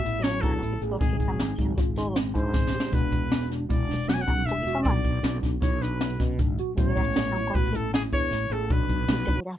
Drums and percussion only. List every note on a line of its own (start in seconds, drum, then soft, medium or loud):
0.05 closed hi-hat medium
0.24 snare loud
0.24 closed hi-hat medium
0.43 kick medium
0.43 closed hi-hat medium
0.62 closed hi-hat medium
0.82 closed hi-hat medium
1.01 kick loud
1.01 closed hi-hat medium
1.20 kick medium
1.20 closed hi-hat soft
1.39 snare loud
1.39 closed hi-hat medium
1.59 kick medium
1.59 closed hi-hat medium
1.78 kick loud
1.78 snare soft
1.78 closed hi-hat medium
1.97 snare soft
1.97 closed hi-hat medium
2.16 snare loud
2.16 closed hi-hat medium
2.35 kick medium
2.35 closed hi-hat medium
2.54 kick loud
2.54 snare medium
2.67 snare medium
2.80 snare medium
2.92 kick loud
2.92 closed hi-hat medium
3.12 kick medium
3.12 closed hi-hat medium
3.32 snare loud
3.32 closed hi-hat medium
3.51 snare soft
3.51 closed hi-hat medium
3.70 kick loud
3.70 closed hi-hat medium
3.91 snare soft
3.91 closed hi-hat medium
4.09 snare loud
4.09 closed hi-hat medium
4.28 kick medium
4.28 closed hi-hat medium
4.48 closed hi-hat medium
4.67 closed hi-hat medium
4.85 kick loud
4.85 closed hi-hat medium
5.05 kick medium
5.05 closed hi-hat medium
5.24 snare loud
5.24 closed hi-hat medium
5.43 kick medium
5.43 snare soft
5.43 closed hi-hat medium
5.62 kick loud
5.62 snare soft
5.62 closed hi-hat medium
5.82 snare soft
5.82 closed hi-hat medium
6.01 snare loud
6.01 closed hi-hat medium
6.20 kick medium
6.20 snare soft
6.20 closed hi-hat medium
6.39 kick loud
6.39 snare soft
6.39 closed hi-hat medium
6.58 closed hi-hat medium
6.77 kick loud
6.77 closed hi-hat medium
6.96 kick medium
6.96 closed hi-hat medium
7.16 snare loud
7.16 closed hi-hat medium
7.36 closed hi-hat medium
7.55 kick loud
7.55 closed hi-hat medium
7.75 closed hi-hat medium
7.94 snare loud
7.94 closed hi-hat medium
8.12 kick medium
8.12 closed hi-hat medium
8.32 snare soft
8.32 closed hi-hat medium
8.51 closed hi-hat medium
8.70 kick loud
8.70 closed hi-hat medium
8.90 kick medium
8.90 closed hi-hat medium
9.08 snare loud
9.08 closed hi-hat medium
9.28 kick medium
9.28 closed hi-hat medium